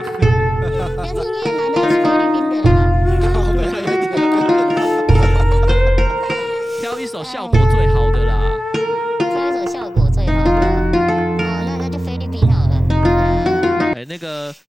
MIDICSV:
0, 0, Header, 1, 6, 480
1, 0, Start_track
1, 0, Tempo, 609756
1, 170, Time_signature, 4, 2, 24, 8
1, 10969, End_track
2, 0, Start_track
2, 0, Title_t, "Ney"
2, 0, Program_c, 0, 77
2, 157, Note_on_c, 0, 69, 79
2, 637, Note_off_c, 0, 69, 0
2, 885, Note_on_c, 0, 69, 72
2, 938, Note_on_c, 0, 70, 63
2, 949, Note_off_c, 0, 69, 0
2, 988, Note_on_c, 0, 69, 78
2, 1000, Note_off_c, 0, 70, 0
2, 1122, Note_on_c, 0, 70, 76
2, 1134, Note_off_c, 0, 69, 0
2, 1466, Note_off_c, 0, 70, 0
2, 1470, Note_on_c, 0, 65, 67
2, 1600, Note_on_c, 0, 62, 73
2, 1612, Note_off_c, 0, 65, 0
2, 1694, Note_off_c, 0, 62, 0
2, 1694, Note_on_c, 0, 63, 73
2, 2089, Note_on_c, 0, 65, 77
2, 2101, Note_off_c, 0, 63, 0
2, 2428, Note_off_c, 0, 65, 0
2, 2428, Note_on_c, 0, 66, 77
2, 2522, Note_off_c, 0, 66, 0
2, 2522, Note_on_c, 0, 65, 77
2, 3033, Note_on_c, 0, 66, 75
2, 3045, Note_off_c, 0, 65, 0
2, 3265, Note_on_c, 0, 63, 68
2, 3276, Note_off_c, 0, 66, 0
2, 3508, Note_on_c, 0, 66, 68
2, 3520, Note_off_c, 0, 63, 0
2, 3538, Note_on_c, 0, 65, 74
2, 3546, Note_off_c, 0, 66, 0
2, 3750, Note_on_c, 0, 69, 74
2, 3762, Note_off_c, 0, 65, 0
2, 3993, Note_off_c, 0, 69, 0
2, 3998, Note_on_c, 0, 70, 76
2, 4105, Note_off_c, 0, 70, 0
2, 4113, Note_on_c, 0, 72, 66
2, 4139, Note_on_c, 0, 70, 72
2, 4147, Note_off_c, 0, 72, 0
2, 4475, Note_on_c, 0, 72, 81
2, 4487, Note_off_c, 0, 70, 0
2, 4747, Note_off_c, 0, 72, 0
2, 4960, Note_on_c, 0, 72, 68
2, 4991, Note_on_c, 0, 70, 74
2, 4998, Note_off_c, 0, 72, 0
2, 5652, Note_off_c, 0, 70, 0
2, 5934, Note_on_c, 0, 69, 80
2, 6883, Note_off_c, 0, 69, 0
2, 6883, Note_on_c, 0, 69, 85
2, 6978, Note_off_c, 0, 69, 0
2, 6978, Note_on_c, 0, 70, 85
2, 7245, Note_on_c, 0, 66, 63
2, 7257, Note_off_c, 0, 70, 0
2, 7277, Note_on_c, 0, 65, 69
2, 7284, Note_off_c, 0, 66, 0
2, 7608, Note_off_c, 0, 65, 0
2, 10969, End_track
3, 0, Start_track
3, 0, Title_t, "Qanun"
3, 0, Program_c, 1, 107
3, 0, Note_on_c, 1, 66, 62
3, 0, Note_on_c, 1, 69, 81
3, 173, Note_off_c, 1, 69, 0
3, 176, Note_on_c, 1, 69, 88
3, 654, Note_off_c, 1, 66, 0
3, 1145, Note_on_c, 1, 70, 82
3, 1192, Note_off_c, 1, 69, 0
3, 1386, Note_on_c, 1, 65, 81
3, 1441, Note_on_c, 1, 63, 68
3, 1494, Note_off_c, 1, 65, 0
3, 1497, Note_on_c, 1, 65, 78
3, 1607, Note_off_c, 1, 63, 0
3, 1611, Note_on_c, 1, 63, 81
3, 2035, Note_off_c, 1, 70, 0
3, 2088, Note_off_c, 1, 65, 0
3, 2092, Note_on_c, 1, 65, 87
3, 2746, Note_off_c, 1, 63, 0
3, 3047, Note_on_c, 1, 66, 78
3, 3095, Note_off_c, 1, 65, 0
3, 3282, Note_on_c, 1, 63, 78
3, 3468, Note_off_c, 1, 66, 0
3, 3472, Note_on_c, 1, 66, 56
3, 3533, Note_on_c, 1, 65, 79
3, 3580, Note_off_c, 1, 66, 0
3, 3700, Note_on_c, 1, 70, 61
3, 3754, Note_on_c, 1, 69, 81
3, 3801, Note_off_c, 1, 70, 0
3, 4004, Note_on_c, 1, 70, 90
3, 4051, Note_off_c, 1, 69, 0
3, 4054, Note_on_c, 1, 69, 73
3, 4102, Note_off_c, 1, 70, 0
3, 4114, Note_on_c, 1, 70, 89
3, 4161, Note_off_c, 1, 69, 0
3, 4417, Note_off_c, 1, 63, 0
3, 4480, Note_on_c, 1, 72, 84
3, 4592, Note_off_c, 1, 65, 0
3, 4704, Note_off_c, 1, 70, 0
3, 4707, Note_on_c, 1, 70, 83
3, 4954, Note_off_c, 1, 70, 0
3, 4957, Note_on_c, 1, 70, 75
3, 5311, Note_off_c, 1, 72, 0
3, 5848, Note_off_c, 1, 70, 0
3, 5937, Note_on_c, 1, 69, 82
3, 6882, Note_on_c, 1, 70, 89
3, 6922, Note_off_c, 1, 69, 0
3, 7242, Note_on_c, 1, 65, 72
3, 7772, Note_off_c, 1, 70, 0
3, 8088, Note_on_c, 1, 63, 60
3, 8227, Note_off_c, 1, 65, 0
3, 8230, Note_on_c, 1, 65, 69
3, 8360, Note_on_c, 1, 66, 74
3, 8407, Note_off_c, 1, 65, 0
3, 8606, Note_on_c, 1, 65, 73
3, 8654, Note_off_c, 1, 66, 0
3, 8725, Note_on_c, 1, 69, 78
3, 8966, Note_on_c, 1, 70, 74
3, 9013, Note_off_c, 1, 69, 0
3, 9223, Note_off_c, 1, 63, 0
3, 9665, Note_off_c, 1, 65, 0
3, 9857, Note_off_c, 1, 70, 0
3, 10155, Note_on_c, 1, 63, 72
3, 10272, Note_on_c, 1, 65, 79
3, 10595, Note_on_c, 1, 66, 88
3, 10642, Note_off_c, 1, 65, 0
3, 10730, Note_on_c, 1, 65, 83
3, 10777, Note_off_c, 1, 66, 0
3, 10861, Note_off_c, 1, 63, 0
3, 10864, Note_on_c, 1, 63, 75
3, 10969, Note_off_c, 1, 63, 0
3, 10969, Note_off_c, 1, 65, 0
3, 10969, End_track
4, 0, Start_track
4, 0, Title_t, "Cello section"
4, 0, Program_c, 2, 48
4, 7839, Note_on_c, 2, 41, 61
4, 10969, Note_off_c, 2, 41, 0
4, 10969, End_track
5, 0, Start_track
5, 0, Title_t, "Upright bass"
5, 0, Program_c, 3, 32
5, 183, Note_on_c, 3, 29, 83
5, 910, Note_off_c, 3, 29, 0
5, 2096, Note_on_c, 3, 29, 88
5, 2826, Note_off_c, 3, 29, 0
5, 4009, Note_on_c, 3, 29, 93
5, 4742, Note_off_c, 3, 29, 0
5, 5929, Note_on_c, 3, 29, 85
5, 6663, Note_off_c, 3, 29, 0
5, 7846, Note_on_c, 3, 29, 79
5, 8583, Note_off_c, 3, 29, 0
5, 9776, Note_on_c, 3, 29, 85
5, 10509, Note_off_c, 3, 29, 0
5, 10969, End_track
6, 0, Start_track
6, 0, Title_t, "Darbuka"
6, 57, Note_on_c, 9, 63, 84
6, 114, Note_on_c, 9, 62, 85
6, 135, Note_off_c, 9, 63, 0
6, 174, Note_on_c, 9, 64, 91
6, 192, Note_off_c, 9, 62, 0
6, 253, Note_off_c, 9, 64, 0
6, 291, Note_on_c, 9, 62, 23
6, 369, Note_off_c, 9, 62, 0
6, 650, Note_on_c, 9, 63, 63
6, 728, Note_off_c, 9, 63, 0
6, 888, Note_on_c, 9, 62, 24
6, 966, Note_off_c, 9, 62, 0
6, 1119, Note_on_c, 9, 63, 63
6, 1197, Note_off_c, 9, 63, 0
6, 1243, Note_on_c, 9, 62, 26
6, 1321, Note_off_c, 9, 62, 0
6, 1604, Note_on_c, 9, 63, 66
6, 1683, Note_off_c, 9, 63, 0
6, 1849, Note_on_c, 9, 62, 25
6, 1927, Note_off_c, 9, 62, 0
6, 2080, Note_on_c, 9, 64, 77
6, 2159, Note_off_c, 9, 64, 0
6, 2203, Note_on_c, 9, 62, 24
6, 2282, Note_off_c, 9, 62, 0
6, 2568, Note_on_c, 9, 63, 68
6, 2647, Note_off_c, 9, 63, 0
6, 2798, Note_on_c, 9, 62, 24
6, 2877, Note_off_c, 9, 62, 0
6, 3033, Note_on_c, 9, 63, 64
6, 3112, Note_off_c, 9, 63, 0
6, 3159, Note_on_c, 9, 62, 26
6, 3238, Note_off_c, 9, 62, 0
6, 3526, Note_on_c, 9, 63, 67
6, 3605, Note_off_c, 9, 63, 0
6, 3773, Note_on_c, 9, 62, 26
6, 3852, Note_off_c, 9, 62, 0
6, 4010, Note_on_c, 9, 64, 76
6, 4089, Note_off_c, 9, 64, 0
6, 4135, Note_on_c, 9, 62, 25
6, 4214, Note_off_c, 9, 62, 0
6, 4491, Note_on_c, 9, 63, 70
6, 4570, Note_off_c, 9, 63, 0
6, 4727, Note_on_c, 9, 62, 26
6, 4805, Note_off_c, 9, 62, 0
6, 4968, Note_on_c, 9, 63, 63
6, 5046, Note_off_c, 9, 63, 0
6, 5083, Note_on_c, 9, 62, 26
6, 5162, Note_off_c, 9, 62, 0
6, 5449, Note_on_c, 9, 63, 67
6, 5527, Note_off_c, 9, 63, 0
6, 5688, Note_on_c, 9, 62, 26
6, 5767, Note_off_c, 9, 62, 0
6, 5928, Note_on_c, 9, 64, 91
6, 6007, Note_off_c, 9, 64, 0
6, 6049, Note_on_c, 9, 62, 24
6, 6127, Note_off_c, 9, 62, 0
6, 6170, Note_on_c, 9, 62, 25
6, 6248, Note_off_c, 9, 62, 0
6, 6289, Note_on_c, 9, 62, 27
6, 6368, Note_off_c, 9, 62, 0
6, 6405, Note_on_c, 9, 63, 69
6, 6484, Note_off_c, 9, 63, 0
6, 6643, Note_on_c, 9, 62, 24
6, 6722, Note_off_c, 9, 62, 0
6, 6889, Note_on_c, 9, 63, 66
6, 6968, Note_off_c, 9, 63, 0
6, 7006, Note_on_c, 9, 62, 25
6, 7084, Note_off_c, 9, 62, 0
6, 7367, Note_on_c, 9, 63, 54
6, 7446, Note_off_c, 9, 63, 0
6, 7484, Note_on_c, 9, 62, 62
6, 7562, Note_off_c, 9, 62, 0
6, 7608, Note_on_c, 9, 63, 74
6, 7686, Note_off_c, 9, 63, 0
6, 7727, Note_on_c, 9, 62, 84
6, 7805, Note_off_c, 9, 62, 0
6, 7844, Note_on_c, 9, 64, 66
6, 7923, Note_off_c, 9, 64, 0
6, 7961, Note_on_c, 9, 62, 22
6, 8040, Note_off_c, 9, 62, 0
6, 8081, Note_on_c, 9, 62, 21
6, 8160, Note_off_c, 9, 62, 0
6, 8321, Note_on_c, 9, 63, 68
6, 8400, Note_off_c, 9, 63, 0
6, 8571, Note_on_c, 9, 62, 23
6, 8650, Note_off_c, 9, 62, 0
6, 8683, Note_on_c, 9, 62, 23
6, 8762, Note_off_c, 9, 62, 0
6, 8803, Note_on_c, 9, 63, 59
6, 8882, Note_off_c, 9, 63, 0
6, 9286, Note_on_c, 9, 63, 60
6, 9365, Note_off_c, 9, 63, 0
6, 9416, Note_on_c, 9, 62, 21
6, 9494, Note_off_c, 9, 62, 0
6, 9540, Note_on_c, 9, 62, 23
6, 9619, Note_off_c, 9, 62, 0
6, 9779, Note_on_c, 9, 64, 83
6, 9857, Note_off_c, 9, 64, 0
6, 9903, Note_on_c, 9, 62, 22
6, 9981, Note_off_c, 9, 62, 0
6, 10026, Note_on_c, 9, 62, 21
6, 10104, Note_off_c, 9, 62, 0
6, 10256, Note_on_c, 9, 63, 62
6, 10335, Note_off_c, 9, 63, 0
6, 10500, Note_on_c, 9, 62, 22
6, 10579, Note_off_c, 9, 62, 0
6, 10615, Note_on_c, 9, 62, 22
6, 10693, Note_off_c, 9, 62, 0
6, 10735, Note_on_c, 9, 63, 60
6, 10814, Note_off_c, 9, 63, 0
6, 10969, End_track
0, 0, End_of_file